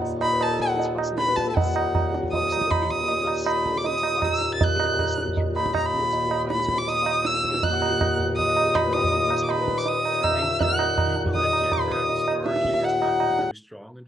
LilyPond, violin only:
\new Staff \with { instrumentName = "Violin" } { \time 4/4 \tempo 4 = 160 r8 ces'''8 a''8 ges''8 r4 \tuplet 3/2 { ces'''8. a''8 a''16 } | ges''4. r8 ees'''4 ces'''8 ees'''8~ | ees'''8 r8 ces'''8. d'''16 ees'''4 \tuplet 3/2 { fes'''4~ fes'''16 a'''16 } | ges'''4. r4 ces'''8 bes''16 ces'''8.~ |
ces'''8. r16 ces'''8. d'''16 ees'''4 fes'''4 | ges'''4. r8 ees'''4 ces'''8 ees'''8~ | \tuplet 3/2 { ees'''8. r8 d'''16 } ces'''8. d'''16 ees'''4 fes'''4 | ges'''4. r8 ees'''4 ces'''8 ees'''8~ |
ees'''8 r8 fes''4 ges''2 | }